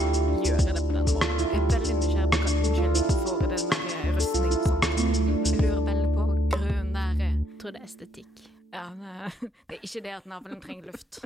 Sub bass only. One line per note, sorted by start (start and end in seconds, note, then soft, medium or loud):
0.00 0.35 D2 medium
0.45 1.45 D2 loud
1.53 1.74 D2 medium
1.84 3.01 D2 loud
4.03 4.25 D2 loud
4.34 4.56 C2 medium
4.66 5.36 D2 medium
5.45 5.55 D2 loud
5.59 7.43 D2 medium